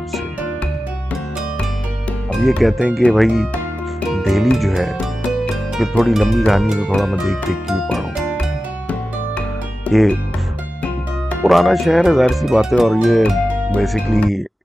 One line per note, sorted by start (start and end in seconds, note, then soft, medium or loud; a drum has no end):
0.00 0.34 D#2 medium
0.00 0.13 G3 soft
0.00 0.13 D#4 soft
0.00 0.12 F4 medium
0.00 0.13 F4 soft
0.13 0.37 D#3 medium
0.13 0.37 G3 medium
0.13 0.38 D#4 medium
0.13 0.37 F4 medium
0.13 0.37 A#4 medium
0.13 high bongo medium
0.13 claves medium
0.38 0.61 D#2 medium
0.38 0.63 G3 soft
0.38 0.85 D4 medium
0.38 0.62 D#4 soft
0.38 0.61 F4 soft
0.38 high bongo soft
0.62 0.74 D2 medium
0.62 muted nylon-string guitar stroke medium
0.62 high bongo medium
0.62 claves medium
0.74 1.09 C2 medium
0.87 1.34 F#4 medium
0.87 high bongo soft
1.11 1.57 D2 medium
1.11 1.34 D3 medium
1.11 1.35 A3 medium
1.11 1.35 C4 medium
1.11 1.34 F#4 medium
1.11 1.36 C5 medium
1.11 high bongo soft
1.11 low bongo medium
1.35 1.60 A3 soft
1.35 1.59 C4 soft
1.35 1.58 F#4 soft
1.35 1.82 D5 medium
1.35 1.60 D#5 loud
1.59 2.29 G1 medium
1.59 1.83 D3 medium
1.59 1.83 G3 medium
1.59 1.83 A#3 medium
1.59 1.84 D4 medium
1.59 1.82 G4 medium
1.59 high bongo medium
1.59 claves medium
1.63 2.30 D5 medium
1.84 2.08 A#3 soft
1.84 2.08 D4 soft
1.84 2.07 G4 soft
1.84 2.31 A#4 medium
1.84 high bongo soft
2.08 2.31 D3 medium
2.08 2.32 G3 medium
2.08 2.32 A#3 medium
2.08 2.32 D4 medium
2.08 2.31 G4 medium
2.08 high bongo medium
2.32 2.55 G1 medium
2.32 2.57 A#3 soft
2.32 2.56 D4 soft
2.32 2.56 G4 medium
2.32 2.80 C5 medium
2.32 3.02 C5 medium
2.32 high bongo soft
2.32 claves medium
2.56 2.68 F1 loud
2.56 muted nylon-string guitar stroke medium
2.56 high bongo medium
2.69 3.03 D2 medium
2.81 3.28 F5 medium
2.81 high bongo soft
3.04 3.51 C2 medium
3.04 3.28 F3 medium
3.04 3.28 G3 medium
3.04 3.29 C4 medium
3.04 3.27 F4 medium
3.04 high bongo soft
3.04 low bongo medium
3.04 claves medium
3.28 3.53 G3 soft
3.28 3.53 C4 soft
3.28 3.52 F4 medium
3.28 3.53 D#5 medium
3.54 4.23 D#2 medium
3.54 3.77 D#3 medium
3.54 3.78 G3 medium
3.54 3.78 D#4 medium
3.54 4.01 F4 medium
3.54 3.76 F4 medium
3.54 high bongo medium
3.77 4.01 G3 soft
3.77 4.02 D#4 soft
3.77 4.01 F4 medium
3.77 high bongo soft
4.01 4.25 D#3 medium
4.01 4.26 G3 medium
4.01 4.26 D#4 medium
4.01 4.25 F4 medium
4.01 4.26 A#4 medium
4.01 4.28 A#4 medium
4.01 high bongo medium
4.01 claves medium
4.26 4.50 D#2 medium
4.26 4.51 G3 soft
4.26 4.74 D4 medium
4.26 4.51 D#4 soft
4.26 4.50 F4 soft
4.26 4.52 G#4 medium
4.26 high bongo soft
4.51 4.62 D2 loud
4.51 4.76 A4 medium
4.51 muted nylon-string guitar stroke medium
4.51 high bongo medium
4.51 claves medium
4.63 4.98 C2 medium
4.75 5.22 F#4 medium
4.75 5.00 C5 medium
4.75 high bongo soft
4.99 5.46 A1 medium
4.99 5.23 D3 medium
4.99 5.23 A3 medium
4.99 5.23 C4 medium
4.99 5.22 F#4 medium
4.99 5.25 D5 medium
4.99 high bongo soft
4.99 low bongo medium
5.24 5.48 A3 soft
5.24 5.48 C4 soft
5.24 5.47 F#4 soft
5.24 5.48 B4 medium
5.24 5.71 D5 medium
5.24 high bongo medium
5.48 6.18 G1 medium
5.48 5.71 D3 medium
5.48 5.72 G3 medium
5.48 5.72 A#3 medium
5.48 5.72 D4 medium
5.48 5.71 G4 medium
5.48 5.73 C5 medium
5.48 high bongo medium
5.48 claves medium
5.72 5.97 A#3 soft
5.72 5.96 D4 soft
5.72 5.96 G4 soft
5.72 6.20 A#4 medium
5.72 5.97 A#4 medium
5.72 high bongo soft
5.96 6.20 D3 medium
5.96 6.21 G3 medium
5.96 6.21 A#3 medium
5.96 6.21 D4 medium
5.96 6.20 G4 medium
5.96 6.14 C5 medium
5.96 high bongo medium
6.16 6.30 D5 loud
6.21 6.44 G1 medium
6.21 6.46 A#3 soft
6.21 6.45 D4 soft
6.21 6.45 G4 soft
6.21 6.68 C5 medium
6.21 high bongo soft
6.21 claves medium
6.32 6.47 C5 medium
6.46 6.57 F1 loud
6.46 6.71 A#4 medium
6.46 muted nylon-string guitar stroke medium
6.46 high bongo medium
6.58 6.92 D2 medium
6.69 6.94 A4 medium
6.69 7.17 F5 medium
6.69 high bongo soft
6.94 7.41 C2 medium
6.94 7.17 F3 medium
6.94 7.18 G3 medium
6.94 7.18 C4 medium
6.94 7.17 F4 medium
6.94 high bongo soft
6.94 low bongo medium
6.94 claves medium
6.98 7.20 C5 medium
7.18 7.42 G3 soft
7.18 7.42 C4 soft
7.18 7.42 F4 soft
7.18 7.43 D5 medium
7.18 7.42 D#5 medium
7.42 8.12 D#2 medium
7.42 7.66 D#3 medium
7.42 7.66 G3 medium
7.42 7.67 D#4 medium
7.42 7.90 F4 medium
7.42 7.66 F4 medium
7.42 7.68 D#5 medium
7.42 high bongo medium
7.67 7.90 G3 soft
7.67 7.91 D#4 soft
7.67 7.91 F4 soft
7.67 7.91 F5 loud
7.67 high bongo soft
7.91 8.14 D#3 medium
7.91 8.15 G3 medium
7.91 8.15 D#4 medium
7.91 8.15 F4 medium
7.91 8.15 A#4 medium
7.91 8.16 G5 medium
7.91 high bongo medium
7.91 claves medium
8.15 8.39 D#2 medium
8.15 8.40 G3 soft
8.15 8.63 D4 medium
8.15 8.40 D#4 soft
8.15 8.39 F4 soft
8.15 8.40 A5 loud
8.15 high bongo soft
8.40 8.52 D2 loud
8.40 9.35 F#5 medium
8.40 muted nylon-string guitar stroke medium
8.40 high bongo medium
8.40 claves medium
8.52 8.87 C2 medium
8.64 9.11 F#4 medium
8.64 high bongo soft
8.89 9.35 A1 medium
8.89 9.12 D3 medium
8.89 9.13 A3 medium
8.89 9.12 C4 medium
8.89 9.11 F#4 medium
8.89 high bongo soft
8.89 low bongo medium
9.13 9.37 A3 soft
9.13 9.37 C4 soft
9.13 9.36 F#4 soft
9.13 9.60 D5 medium
9.37 10.06 G1 medium
9.37 9.61 D3 medium
9.37 9.61 G3 medium
9.37 9.61 A#3 medium
9.37 9.61 D4 medium
9.37 9.60 G4 medium
9.37 high bongo medium
9.37 claves medium
9.61 9.86 A#3 soft
9.61 9.85 D4 soft
9.61 9.85 G4 soft
9.61 10.09 A#4 medium
9.61 high bongo soft
9.86 10.09 D3 medium
9.86 10.10 G3 medium
9.86 10.10 A#3 medium
9.86 10.09 D4 medium
9.86 10.08 G4 medium
9.86 high bongo medium
10.09 10.33 G1 medium
10.09 10.34 A#3 soft
10.09 10.34 D4 soft
10.09 10.33 G4 soft
10.09 10.58 C5 medium
10.09 high bongo soft
10.09 claves medium
10.34 10.46 F1 loud
10.34 muted nylon-string guitar stroke medium
10.34 high bongo medium
10.47 10.82 D2 medium
10.59 11.06 F5 medium
10.59 high bongo soft
10.82 11.30 C2 medium
10.82 11.06 F3 medium
10.82 11.06 G3 medium
10.82 11.07 C4 medium
10.82 11.06 F4 medium
10.82 high bongo soft
10.82 low bongo medium
10.82 claves medium
11.07 11.30 G3 soft
11.07 11.31 C4 soft
11.07 11.30 F4 medium
11.07 11.31 D#5 medium
11.30 12.01 D#2 medium
11.30 11.54 D#3 medium
11.30 11.55 G3 medium
11.30 11.55 D#4 medium
11.30 11.79 F4 medium
11.30 11.54 F4 medium
11.30 high bongo medium
11.55 11.79 G3 soft
11.55 11.79 D#4 soft
11.55 11.79 F4 soft
11.55 11.80 F5 medium
11.55 high bongo soft
11.79 12.03 D#3 medium
11.79 12.04 G3 medium
11.79 12.04 D#4 medium
11.79 12.03 F4 medium
11.79 12.04 A#4 medium
11.79 12.05 D#5 medium
11.79 high bongo medium
11.79 claves medium
12.04 12.28 D#2 medium
12.04 12.29 G3 soft
12.04 12.51 D4 medium
12.04 12.28 D#4 soft
12.04 12.28 F4 medium
12.04 12.29 D5 medium
12.04 high bongo soft
12.28 12.40 D2 loud
12.28 12.46 C5 medium
12.28 muted nylon-string guitar stroke medium
12.28 high bongo medium
12.28 claves medium
12.41 12.76 C2 medium
12.48 12.62 D#5 medium
12.52 13.00 F#4 medium
12.52 high bongo soft
12.64 12.78 F#5 medium
12.77 13.24 A1 medium
12.77 13.01 D3 medium
12.77 13.01 A3 medium
12.77 13.01 C4 medium
12.77 13.00 F#4 medium
12.77 13.02 A5 loud
12.77 high bongo soft
12.77 low bongo medium
13.01 13.26 A3 soft
13.01 13.26 C4 soft
13.01 13.25 F#4 soft
13.01 13.49 D5 medium
13.01 13.26 G5 medium
13.25 13.95 G1 medium
13.25 13.49 D3 medium
13.25 13.49 G3 medium
13.25 13.50 A#3 medium
13.25 13.49 D4 medium
13.25 13.48 G4 medium
13.25 high bongo medium
13.25 claves medium
13.29 14.29 F5 medium
13.49 13.74 A#3 soft
13.49 13.74 D4 soft
13.49 13.73 G4 soft
13.49 13.97 A#4 medium
13.49 high bongo soft
13.74 13.98 D3 medium
13.74 13.98 G3 medium
13.74 13.98 A#3 medium
13.74 13.98 D4 medium
13.74 13.97 G4 medium
13.74 high bongo medium
13.98 14.22 G1 loud
13.98 14.23 A#3 soft
13.98 14.22 D4 soft
13.98 14.22 G4 soft
13.98 14.29 C5 medium
13.98 high bongo soft
13.98 claves medium
14.23 14.29 F1 loud
14.23 muted nylon-string guitar stroke medium
14.23 high bongo medium